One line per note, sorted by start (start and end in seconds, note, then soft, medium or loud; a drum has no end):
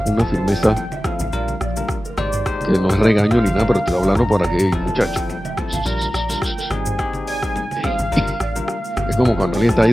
0.00 0.14 G1 loud
0.00 0.17 G4 medium
0.00 0.22 F5 loud
0.06 mid tom medium
0.06 shaker loud
0.19 1.16 F1 loud
0.19 0.60 F3 medium
0.19 2.16 F3 medium
0.19 0.60 C4 medium
0.19 0.60 E4 medium
0.19 0.60 A4 loud
0.19 0.50 A5 loud
0.19 kick loud
0.19 cross-stick loud
0.19 low conga medium
0.19 shaker medium
0.34 0.45 C5 medium
0.34 high conga medium
0.34 shaker soft
0.48 0.60 D5 medium
0.48 1.06 G5 loud
0.48 open hi-hat medium
0.48 shaker medium
0.63 0.83 F3 medium
0.63 0.83 C4 medium
0.63 0.84 E4 medium
0.63 0.84 A4 medium
0.63 kick loud
0.63 cross-stick loud
0.63 shaker medium
0.77 low conga medium
0.77 shaker medium
0.92 1.02 E5 medium
0.92 high conga medium
0.92 shaker soft
1.04 1.26 F3 medium
1.04 1.26 C4 medium
1.04 1.26 E4 medium
1.04 1.26 A4 medium
1.04 1.90 F5 loud
1.04 kick loud
1.04 cross-stick loud
1.04 low conga medium
1.04 shaker medium
1.19 1.30 A1 medium
1.19 1.30 F5 medium
1.19 high conga medium
1.19 shaker loud
1.33 1.55 A#1 loud
1.33 1.54 G3 medium
1.33 1.54 D4 medium
1.33 1.54 F4 medium
1.33 4.69 G4 medium
1.33 1.54 A#4 loud
1.33 1.45 D5 medium
1.33 shaker medium
1.48 high conga medium
1.48 shaker medium
1.61 1.83 A#1 medium
1.61 1.73 D5 medium
1.61 cross-stick medium
1.61 shaker medium
1.76 1.97 G3 medium
1.76 1.97 D4 medium
1.76 1.97 F4 medium
1.76 1.97 A#4 medium
1.76 1.87 A#4 medium
1.76 high conga medium
1.76 shaker medium
1.89 kick loud
1.89 cross-stick loud
1.89 shaker medium
2.05 2.15 A#4 medium
2.05 shaker medium
2.17 3.19 G#1 loud
2.17 2.44 G#3 medium
2.17 2.44 D#4 medium
2.17 2.44 G4 medium
2.17 2.44 C5 loud
2.17 2.71 D5 loud
2.17 cross-stick loud
2.17 high conga medium
2.17 low conga medium
2.17 shaker medium
2.33 2.43 C5 medium
2.33 mid tom medium
2.33 shaker loud
2.46 2.86 G#3 medium
2.46 2.86 D#4 medium
2.46 2.86 G4 medium
2.46 2.86 C5 loud
2.46 kick loud
2.46 cross-stick loud
2.46 low conga medium
2.46 shaker medium
2.61 high conga medium
2.61 shaker medium
2.74 2.86 C5 medium
2.74 shaker medium
2.90 3.10 G#3 medium
2.90 3.10 D#4 medium
2.90 3.10 G4 medium
2.90 3.00 G#4 medium
2.90 3.10 C5 medium
2.90 kick loud
2.90 cross-stick loud
2.90 shaker medium
3.03 3.29 D#5 loud
3.03 low conga medium
3.03 shaker medium
3.18 mid tom loud
3.18 high conga medium
3.18 shaker medium
3.31 3.52 G#3 medium
3.31 3.52 D#4 medium
3.31 3.53 G4 medium
3.31 3.43 G#4 medium
3.31 3.53 C5 medium
3.31 4.12 F5 loud
3.31 kick loud
3.31 cross-stick loud
3.31 low conga medium
3.31 shaker medium
3.46 3.57 G#1 medium
3.46 high conga medium
3.46 shaker loud
3.59 3.72 G1 loud
3.59 6.67 F3 medium
3.59 3.81 G3 medium
3.59 3.81 D4 medium
3.59 3.81 F4 medium
3.59 3.81 A#4 loud
3.59 3.71 C5 medium
3.59 shaker medium
3.75 high conga medium
3.75 shaker medium
3.88 4.00 A1 medium
3.88 3.99 A#4 medium
3.88 kick medium
3.88 cross-stick loud
3.88 open hi-hat medium
3.88 shaker medium
4.03 4.17 G1 loud
4.03 4.23 G3 medium
4.03 4.23 D4 medium
4.03 4.23 F4 medium
4.03 4.23 A#4 medium
4.03 4.13 C5 medium
4.03 high conga medium
4.03 shaker medium
4.15 4.38 G2 loud
4.15 4.75 A#5 loud
4.15 kick loud
4.15 cross-stick loud
4.15 shaker medium
4.32 shaker medium
4.44 4.57 G1 loud
4.44 4.56 D5 medium
4.44 cross-stick medium
4.44 high conga medium
4.44 low conga medium
4.44 shaker medium
4.59 mid tom loud
4.59 shaker loud
4.72 5.69 F1 loud
4.72 5.13 F3 loud
4.72 5.13 C4 medium
4.72 5.13 E4 medium
4.72 5.13 A4 loud
4.72 5.01 A5 loud
4.72 kick loud
4.72 cross-stick loud
4.72 low conga medium
4.72 shaker medium
4.87 4.98 C5 medium
4.87 high conga medium
4.87 shaker medium
5.01 5.13 D5 medium
5.01 5.60 G5 loud
5.01 open hi-hat medium
5.01 shaker medium
5.16 5.36 F3 medium
5.16 5.36 C4 medium
5.16 5.36 E4 medium
5.16 5.36 A4 medium
5.16 kick medium
5.16 cross-stick loud
5.16 shaker medium
5.30 low conga medium
5.30 shaker medium
5.45 5.54 E5 medium
5.45 high conga medium
5.45 shaker medium
5.57 5.79 F3 medium
5.57 5.79 C4 medium
5.57 5.79 E4 medium
5.57 5.79 A4 medium
5.57 5.86 A5 loud
5.57 kick loud
5.57 cross-stick loud
5.57 low conga medium
5.57 shaker medium
5.73 5.83 A1 medium
5.73 5.83 F5 medium
5.73 high conga medium
5.73 shaker loud
5.85 6.08 A#1 loud
5.85 6.07 G3 loud
5.85 6.07 D4 medium
5.85 6.07 F4 medium
5.85 6.07 A#4 loud
5.85 5.98 D5 medium
5.85 6.45 A#5 loud
5.85 shaker medium
6.01 high conga medium
6.01 shaker medium
6.14 6.36 A#1 medium
6.14 6.26 D5 medium
6.14 cross-stick medium
6.14 shaker medium
6.29 6.49 G3 medium
6.29 6.49 D4 medium
6.29 6.50 F4 medium
6.29 6.50 A#4 medium
6.29 6.39 A#4 medium
6.29 high conga medium
6.29 shaker medium
6.42 6.73 G5 loud
6.42 kick loud
6.42 cross-stick loud
6.42 shaker medium
6.58 6.68 A#4 medium
6.58 shaker medium
6.70 7.71 G#1 loud
6.70 6.97 G3 medium
6.70 6.97 C4 medium
6.70 6.97 D#4 medium
6.70 6.97 G#4 loud
6.70 7.27 G#5 loud
6.70 cross-stick loud
6.70 high conga medium
6.70 low conga medium
6.70 shaker medium
6.86 6.96 C5 medium
6.86 mid tom medium
6.86 shaker loud
6.99 7.39 C4 medium
6.99 7.39 D#4 medium
6.99 7.39 G4 loud
6.99 7.39 G#4 loud
6.99 kick loud
6.99 cross-stick loud
6.99 low conga medium
6.99 shaker medium
7.13 high conga medium
7.13 shaker medium
7.27 7.39 D5 medium
7.27 7.80 G#5 loud
7.27 open hi-hat medium
7.27 shaker medium
7.43 7.63 G3 medium
7.43 7.63 C4 medium
7.43 7.63 D#4 medium
7.43 7.63 G#4 medium
7.43 7.53 C5 medium
7.43 kick loud
7.43 cross-stick loud
7.43 shaker medium
7.56 low conga medium
7.56 shaker medium
7.71 high conga medium
7.71 shaker soft
7.84 8.05 G3 medium
7.84 8.05 C4 medium
7.84 8.05 D#4 medium
7.84 8.05 G#4 medium
7.84 7.96 C5 medium
7.84 8.94 F5 loud
7.84 kick loud
7.84 cross-stick loud
7.84 low conga medium
7.84 shaker medium
7.99 8.10 G#1 loud
7.99 high conga medium
7.99 shaker loud
8.12 8.34 G1 loud
8.12 9.91 F3 medium
8.12 8.33 G3 loud
8.12 8.34 D4 medium
8.12 8.34 F4 medium
8.12 8.34 A#4 loud
8.12 8.24 D5 medium
8.12 shaker medium
8.27 high conga medium
8.27 shaker medium
8.40 8.63 A1 medium
8.40 8.52 D5 medium
8.40 cross-stick loud
8.40 shaker medium
8.56 8.76 G3 medium
8.56 8.76 D4 medium
8.56 8.76 F4 medium
8.56 8.66 A#4 medium
8.56 8.76 A#4 medium
8.56 high conga medium
8.56 shaker medium
8.68 cross-stick loud
8.68 shaker medium
8.84 shaker medium
8.97 9.19 G1 loud
8.97 9.09 G4 medium
8.97 9.57 F5 loud
8.97 cross-stick loud
8.97 high conga medium
8.97 low conga medium
8.97 shaker medium
9.12 mid tom medium
9.12 shaker loud
9.25 9.91 F1 loud
9.25 9.65 F3 loud
9.25 9.66 C4 medium
9.25 9.66 E4 medium
9.25 9.66 A4 loud
9.25 kick loud
9.25 cross-stick loud
9.25 low conga medium
9.25 shaker medium
9.40 9.50 C5 medium
9.40 high conga medium
9.40 shaker medium
9.54 9.65 D5 medium
9.54 9.91 A5 loud
9.54 open hi-hat medium
9.54 shaker medium
9.69 9.89 F3 medium
9.69 9.89 C4 medium
9.69 9.89 E4 medium
9.69 9.89 A4 medium
9.69 kick medium
9.69 cross-stick loud
9.69 shaker medium
9.82 low conga medium
9.82 shaker medium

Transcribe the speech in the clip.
con una firmeza que no es regaño ni nada, pero te está hablando para que, muchacho, es como cuando alguien está ahí